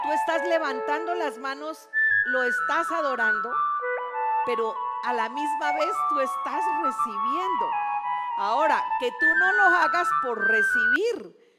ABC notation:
X:1
M:3/4
L:1/16
Q:1/4=100
K:A
V:1 name="Flute"
a2 c2 A4 z4 | a' g' f'2 e'2 c'2 f' e' d'2 | B b a2 c'2 b2 a b a2 | f e' d'2 c'2 a2 e' d' c'2 |
b _b g2 =b2 _b2 a =b a2 | [K:F#phr] a' g' f'2 e'2 d'2 g'2 f'2 |]